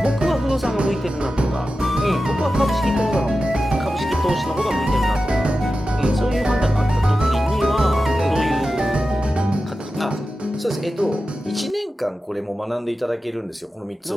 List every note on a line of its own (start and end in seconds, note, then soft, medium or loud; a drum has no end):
0.00 0.17 A1 loud
0.00 0.18 E3 medium
0.00 0.17 G3 medium
0.00 0.17 B3 medium
0.00 0.17 C#4 medium
0.05 0.19 C#5 medium
0.05 pandeiro medium
0.20 0.58 B1 loud
0.20 0.76 B2 medium
0.20 0.60 F#3 medium
0.20 0.60 A#3 medium
0.20 0.34 D#4 soft
0.20 0.60 D#4 medium
0.20 0.34 A#4 medium
0.20 0.35 B4 medium
0.20 0.38 D#5 medium
0.20 0.34 D#5 medium
0.20 pandeiro medium
0.35 0.48 A#4 medium
0.35 0.48 B4 medium
0.35 0.48 D#5 medium
0.35 pandeiro soft
0.48 muted cavaquinho stroke soft
0.48 pandeiro medium
0.62 0.76 B1 medium
0.62 0.88 F#3 medium
0.62 0.89 A#3 medium
0.62 0.89 D#4 medium
0.62 0.92 A#4 soft
0.62 0.92 B4 medium
0.62 0.92 D#5 medium
0.62 pandeiro medium
0.79 1.16 B1 medium
0.79 1.35 F#2 soft
0.79 pandeiro medium
0.93 1.33 F#3 medium
0.93 1.33 A#3 medium
0.93 1.34 D#4 medium
0.93 1.20 A#4 medium
0.93 1.19 B4 medium
0.93 1.19 D#5 medium
0.93 pandeiro soft
1.07 pandeiro medium
1.20 1.34 B1 medium
1.20 1.36 A#4 medium
1.20 1.35 B4 medium
1.20 1.35 D#5 medium
1.20 pandeiro medium
1.36 1.74 B1 medium
1.36 1.93 B2 medium
1.36 1.77 F#3 medium
1.36 1.77 A#3 medium
1.36 1.50 D#4 soft
1.36 1.77 D#4 medium
1.36 1.51 A#4 medium
1.36 1.51 B4 medium
1.36 1.50 D#5 medium
1.36 pandeiro medium
1.51 1.64 A#4 medium
1.51 1.65 B4 medium
1.51 1.65 D#5 medium
1.51 pandeiro soft
1.65 muted cavaquinho stroke soft
1.65 pandeiro medium
1.78 1.92 B1 medium
1.78 2.05 F#3 medium
1.78 2.05 A#3 medium
1.78 2.05 D#4 medium
1.78 2.09 A#4 medium
1.78 2.08 B4 medium
1.78 2.07 D#5 medium
1.78 1.99 D6 medium
1.78 pandeiro medium
1.95 2.38 B1 medium
1.95 2.51 F#2 medium
1.95 2.14 D#6 medium
1.95 pandeiro medium
2.09 2.50 F#3 medium
2.09 2.50 A#3 medium
2.09 2.50 D#4 medium
2.09 2.22 A#4 medium
2.09 2.23 B4 medium
2.09 2.23 D#5 medium
2.09 2.27 C#6 medium
2.09 pandeiro soft
2.23 2.37 D#4 soft
2.23 2.37 A#4 soft
2.23 2.36 B4 soft
2.23 2.35 D#5 medium
2.23 2.41 A#5 medium
2.23 pandeiro medium
2.36 2.51 F#2 medium
2.36 2.51 A#4 medium
2.36 2.52 B4 medium
2.36 2.51 D#5 medium
2.36 2.57 B5 medium
2.36 pandeiro medium
2.52 2.91 A#1 medium
2.52 3.09 A#2 medium
2.52 2.78 E3 medium
2.52 2.79 G#3 medium
2.52 2.79 C#4 medium
2.52 2.67 A#4 soft
2.52 2.67 C#5 soft
2.52 2.67 E5 medium
2.52 2.66 G#5 medium
2.52 2.70 C#6 loud
2.52 pandeiro medium
2.68 2.80 C#5 medium
2.68 2.81 E5 medium
2.68 2.81 G#5 medium
2.68 2.84 B5 loud
2.68 pandeiro soft
2.81 3.22 E3 medium
2.81 3.22 G#3 medium
2.81 3.22 C#4 medium
2.81 2.99 A#5 medium
2.81 muted cavaquinho stroke soft
2.81 pandeiro medium
2.94 3.09 A#1 medium
2.94 3.25 C#5 soft
2.94 3.25 E5 medium
2.94 3.24 G#5 medium
2.94 3.14 A5 medium
2.94 pandeiro medium
3.12 3.50 A#1 medium
3.12 3.68 A#2 soft
3.12 3.30 G#5 medium
3.12 pandeiro medium
3.27 3.52 E3 medium
3.27 3.52 G#3 medium
3.27 3.52 C#4 medium
3.27 3.44 C#5 medium
3.27 3.55 C#5 medium
3.27 3.54 E5 medium
3.27 3.53 G#5 medium
3.27 pandeiro soft
3.41 3.58 E5 medium
3.41 pandeiro medium
3.54 3.73 A#1 medium
3.54 3.94 A#3 medium
3.54 3.95 C#4 medium
3.54 3.95 G4 medium
3.54 3.69 C#5 medium
3.54 3.69 E5 medium
3.54 3.68 G#5 medium
3.54 3.72 G#5 loud
3.54 pandeiro medium
3.70 4.08 D#2 medium
3.70 4.26 D#3 medium
3.70 3.84 D#4 medium
3.70 3.84 G4 medium
3.70 3.84 C#5 medium
3.70 3.84 D#5 medium
3.70 3.88 G5 medium
3.70 pandeiro medium
3.85 3.98 G4 medium
3.85 3.98 C#5 medium
3.85 3.98 D#5 medium
3.85 4.00 G#5 medium
3.85 pandeiro soft
3.98 4.27 A#3 medium
3.98 4.28 C#4 medium
3.98 4.28 G4 medium
3.98 4.14 A#5 medium
3.98 muted cavaquinho stroke soft
3.98 pandeiro medium
4.12 4.26 D#2 medium
4.12 4.42 G4 medium
4.12 4.41 C#5 medium
4.12 4.41 D#5 medium
4.12 4.31 B5 medium
4.12 pandeiro medium
4.28 4.66 D#2 medium
4.28 4.85 A#2 medium
4.28 4.45 A#5 medium
4.28 pandeiro medium
4.44 4.69 A#3 medium
4.44 4.69 C#4 medium
4.44 4.57 G4 medium
4.44 4.69 G4 medium
4.44 4.57 C#5 medium
4.44 4.57 D#5 medium
4.44 4.59 B5 medium
4.44 pandeiro soft
4.57 4.71 D#4 soft
4.57 4.71 G4 soft
4.57 4.71 C#5 soft
4.57 4.70 D#5 medium
4.57 4.72 C#6 loud
4.57 pandeiro medium
4.70 4.84 D#2 medium
4.70 5.11 F#3 medium
4.70 5.11 B3 medium
4.70 5.12 D#4 medium
4.70 4.86 G4 medium
4.70 4.86 C#5 medium
4.70 4.85 D#5 medium
4.70 4.89 A#5 medium
4.70 pandeiro medium
4.87 5.24 G#1 medium
4.87 5.43 G#2 medium
4.87 5.00 D#4 medium
4.87 5.01 G#4 medium
4.87 5.01 B4 medium
4.87 5.01 F#5 medium
4.87 5.04 B5 loud
4.87 pandeiro medium
5.02 5.15 G#4 medium
5.02 5.15 B4 medium
5.02 5.15 F#5 medium
5.02 5.17 A#5 loud
5.02 pandeiro soft
5.15 5.31 F#5 medium
5.15 muted cavaquinho stroke soft
5.15 pandeiro medium
5.28 5.42 G#1 medium
5.28 5.55 F#3 medium
5.28 5.55 B3 medium
5.28 5.55 D#4 medium
5.28 5.59 G#4 soft
5.28 5.58 B4 medium
5.28 5.48 E5 medium
5.28 5.58 F#5 medium
5.28 pandeiro medium
5.45 5.82 G#1 medium
5.45 6.01 D#3 soft
5.45 5.60 D#5 medium
5.45 pandeiro medium
5.59 5.99 F#3 medium
5.59 6.00 B3 medium
5.59 6.00 D#4 medium
5.59 5.88 G#4 medium
5.59 5.87 B4 medium
5.59 5.86 F#5 medium
5.59 5.69 F#5 medium
5.59 pandeiro soft
5.73 pandeiro medium
5.87 6.00 G#1 medium
5.87 6.02 G#4 medium
5.87 6.02 B4 medium
5.87 6.01 F#5 medium
5.87 pandeiro medium
6.03 6.41 G#1 medium
6.03 6.59 G#2 medium
6.03 6.31 F#3 medium
6.03 6.31 B3 medium
6.03 6.17 D#4 soft
6.03 6.31 D#4 medium
6.03 6.17 G#4 medium
6.03 6.18 B4 medium
6.03 6.16 F#5 medium
6.03 pandeiro medium
6.17 6.31 G#4 medium
6.17 6.31 B4 medium
6.17 6.31 F#5 medium
6.17 pandeiro soft
6.31 6.47 E5 medium
6.31 muted cavaquinho stroke soft
6.31 pandeiro medium
6.44 6.58 G#1 medium
6.44 6.71 F#3 medium
6.44 6.71 B3 medium
6.44 6.72 D#4 medium
6.44 6.75 G#4 medium
6.44 6.74 B4 medium
6.44 6.62 D5 medium
6.44 6.74 F#5 medium
6.44 pandeiro medium
6.60 7.04 G#1 loud
6.60 7.17 D#3 medium
6.60 6.77 D#5 medium
6.60 pandeiro medium
6.76 7.15 F#3 medium
6.76 7.16 B3 medium
6.76 7.16 D#4 medium
6.76 6.89 G#4 medium
6.76 6.90 B4 medium
6.76 6.89 F#5 medium
6.76 6.91 F#5 medium
6.76 pandeiro soft
6.89 7.04 D#4 soft
6.89 7.04 G#4 soft
6.89 7.03 B4 soft
6.89 7.02 F#5 medium
6.89 7.05 A#5 medium
6.89 pandeiro medium
7.03 7.16 G#2 loud
7.03 7.19 G#4 soft
7.03 7.18 B4 medium
7.03 7.18 F#5 medium
7.03 7.21 D#6 medium
7.03 pandeiro medium
7.19 7.57 C#2 medium
7.19 7.75 C#3 medium
7.19 7.47 B3 medium
7.19 7.47 E4 medium
7.19 7.33 E4 medium
7.19 7.47 G#4 medium
7.19 7.34 B4 medium
7.19 7.33 C#5 medium
7.19 7.32 E5 medium
7.19 7.35 E6 loud
7.19 pandeiro medium
7.34 7.47 B4 medium
7.34 7.47 C#5 medium
7.34 7.47 E5 medium
7.34 7.48 G#5 medium
7.34 pandeiro soft
7.46 7.62 B5 medium
7.46 muted cavaquinho stroke soft
7.46 pandeiro medium
7.61 7.75 C#2 medium
7.61 8.02 B3 medium
7.61 8.02 E4 medium
7.61 8.02 G#4 medium
7.61 7.91 B4 medium
7.61 7.91 C#5 medium
7.61 7.90 E5 medium
7.61 7.79 D#6 medium
7.61 pandeiro medium
7.78 8.21 C#2 medium
7.78 8.34 G#2 soft
7.78 7.94 E6 loud
7.78 pandeiro medium
7.92 8.20 B4 medium
7.92 8.19 C#5 medium
7.92 8.18 E5 medium
7.92 8.07 C#6 medium
7.92 pandeiro soft
8.06 8.26 B3 medium
8.06 8.26 E4 medium
8.06 8.26 G#4 medium
8.06 8.21 A#5 medium
8.06 pandeiro medium
8.19 8.37 F#2 medium
8.19 8.35 B4 medium
8.19 8.35 C#5 medium
8.19 8.34 E5 medium
8.19 8.37 G#5 medium
8.19 pandeiro medium
8.35 8.74 B1 medium
8.35 8.92 B2 medium
8.35 8.61 A3 medium
8.35 8.61 D#4 medium
8.35 8.61 G4 medium
8.35 8.50 A4 medium
8.35 8.50 B4 medium
8.35 8.50 D#5 medium
8.35 8.49 G5 medium
8.35 8.65 A5 loud
8.35 pandeiro medium
8.51 8.64 B4 medium
8.51 8.64 D#5 medium
8.51 8.64 G5 medium
8.51 pandeiro soft
8.64 8.93 A3 medium
8.64 8.93 D#4 medium
8.64 8.93 G4 medium
8.64 8.80 F5 medium
8.64 muted cavaquinho stroke soft
8.64 pandeiro medium
8.78 8.92 B1 medium
8.78 9.09 B4 medium
8.78 8.97 D5 medium
8.78 9.08 D#5 medium
8.78 9.08 G5 medium
8.78 pandeiro medium
8.94 9.37 B1 medium
8.94 9.51 B2 medium
8.94 9.39 D#5 medium
8.94 pandeiro medium
9.09 9.20 A3 medium
9.09 9.20 D#4 medium
9.09 9.20 G4 medium
9.09 9.23 B4 medium
9.09 9.23 D#5 medium
9.09 9.23 G5 medium
9.09 pandeiro soft
9.22 9.49 A3 medium
9.22 9.49 D#4 medium
9.22 9.49 G4 medium
9.22 9.37 A4 soft
9.22 9.37 B4 soft
9.22 9.37 D#5 medium
9.22 9.35 G5 medium
9.22 pandeiro medium
9.36 9.50 G2 loud
9.36 9.52 B4 medium
9.36 9.52 D#5 medium
9.36 9.51 G5 medium
9.36 pandeiro medium
9.52 10.09 E3 medium
9.52 9.92 G#3 soft
9.52 9.93 D#4 soft
9.52 9.93 F#4 medium
9.52 pandeiro medium
9.67 pandeiro soft
9.80 pandeiro medium
9.94 10.35 G#3 medium
9.94 10.36 D#4 medium
9.94 10.36 F#4 medium
9.94 pandeiro soft
10.11 10.67 B2 soft
10.11 pandeiro medium
10.27 pandeiro soft
10.40 10.79 G#3 soft
10.40 10.79 D#4 soft
10.40 10.79 F#4 medium
10.40 pandeiro medium
10.54 pandeiro soft
10.70 11.26 E3 medium
10.70 pandeiro medium
10.85 pandeiro soft
10.98 11.39 G#3 medium
10.98 11.39 D#4 medium
10.98 11.39 F#4 medium
10.98 pandeiro medium
11.12 pandeiro medium
11.28 11.70 B2 medium
11.28 pandeiro medium
11.44 11.70 G#3 medium
11.44 11.70 D#4 soft
11.44 11.70 F#4 medium
11.44 pandeiro soft
11.57 pandeiro medium